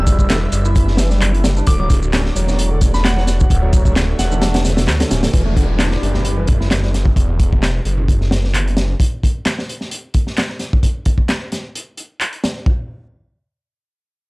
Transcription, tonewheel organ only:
Already playing: G3
0.19 G3
0.30 D3
0.65 E4
0.98 E3
1.11 G3
1.34 E4
1.44 D3
1.57 D4
1.67 D3
1.79 F#3
1.90 C#3
2.13 C#4
2.36 F#3
2.71 D3
2.94 D4
3.16 F#3
3.62 F#3
3.85 F#3
3.96 C#3
4.31 D4
4.64 C#3
4.77 D3
5.00 D3
5.10 C#4
5.23 D3
5.33 E3
5.46 A3
5.56 D3
5.79 D4
6.02 G3
6.37 E3
6.60 E4
6.83 G3

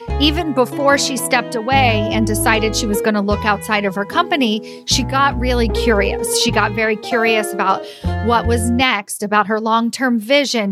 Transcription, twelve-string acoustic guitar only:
0.10 G#4
0.72 E4
0.80 E4
0.88 E4
0.96 E4
1.03 E4
1.08 E4
1.18 E4
1.34 D#4
1.74 E4
1.81 G4
1.89 E4
2.54 G#4
2.93 A#4
3.33 B4
5.75 A#4
5.81 A#4
5.90 A#4
5.95 A#4
6.05 A#4
6.09 A#4
6.19 A#4
6.26 A#4
6.33 A#4
6.41 A#4
6.53 G#4
7.03 G4
7.11 F4
7.70 D#4
8.07 F4

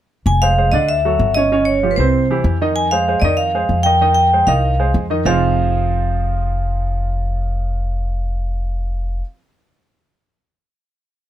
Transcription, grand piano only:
0.42 G#3 G#4 C5
0.58 G#3 G#4 C5
0.73 D3 D4 D5
1.05 F#3 F#4 A4
1.36 C#3 C#4 C#5
1.52 C#3 C#4 C#5
1.83 F3 F4 G4
1.99 C3 C4 C5
2.30 E3 E4 G4
2.61 D#3 D#4 D#5
2.92 G#3 G#4 C5
3.08 G#3 G#4 C5
3.24 D#3 D#4 D#5
3.55 G#3 G#4 C5
3.86 D#3 D#4 D#5
4.01 D#3 D#4 D#5
4.33 G#3 G#4 C5
4.48 D#3 D#4 D#5
4.79 G#3 G#4 C5
5.10 D#3 D#4 D#5
5.26 F3 C4 D#4 F4 G#4 C5

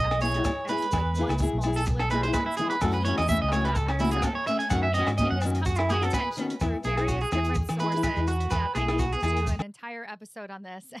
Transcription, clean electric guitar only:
Already playing: D#5
0.22 C#5
0.69 B4
1.76 A4
1.87 muted clean electric guitar stroke
1.99 A4
2.11 B4
2.23 C5
2.33 B4
2.46 E4
2.57 G#4
2.70 B4
2.81 A4
2.94 B4
3.05 C#5
3.18 D#5
3.29 E5
3.42 D#5
3.53 C#5
3.65 B4
3.76 A4
3.89 C#4
4.00 E4
4.12 G#4
4.23 A4
4.35 C#5
4.47 E5
4.59 G#5
4.70 F#5
4.83 E5
4.94 D#5
5.07 muted clean electric guitar stroke
5.18 D#5
5.30 F#5
5.66 F#4
5.78 E4
5.90 G#4
6.03 A4
6.14 B4
6.61 muted clean electric guitar stroke
6.85 G#4
7.08 F#4
7.21 G#4
7.33 G#4
7.80 B4
8.03 B4
8.28 F#4
8.51 B4
8.75 G#4
8.99 F#4
9.13 G#4
9.24 G#4

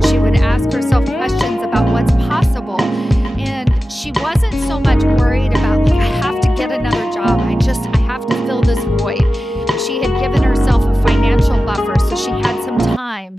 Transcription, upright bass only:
Already playing: F#1
0.59 A#1
1.28 G#1
1.75 A#1
3.34 G#1
4.04 C2
4.51 F1
4.85 F#1
6.11 A#1
6.80 G#1
7.27 A#1
8.87 G#1
9.55 C2
10.03 F1
10.37 F#1
11.63 A#1
12.31 G#1
12.79 A#1

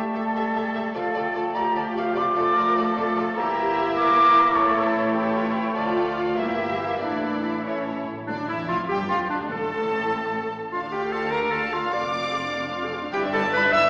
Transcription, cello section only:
0.15 A4
0.95 A4
1.55 G4
2.18 F4
2.38 A4
2.58 A#4
2.78 A4
3.38 G4
3.97 A#4
4.56 A4
5.15 G4
5.35 F4
5.56 E4
5.76 F4
6.38 G4
7.02 E4
8.29 D2
8.51 E2
8.71 F2
8.91 G2
9.11 F2
9.32 D2
9.53 A2
10.74 D2
11.95 F2
13.14 G2
13.73 G2

